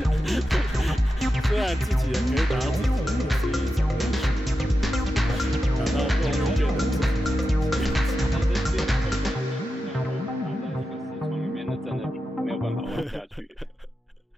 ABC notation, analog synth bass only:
X:1
M:4/4
L:1/8
Q:"Swing 16ths" 1/4=129
K:Cm
V:1 name="Analog synth bass" clef=bass
z C,, z C,, z B,,, z C,, | z C,, z C,, z C,, z C,, | z C,, z C,, z C,, z C,, | z C,, z C,, z C,, z C,, |
z C,, z C,, z C,, z G,,, | z8 | z8 |]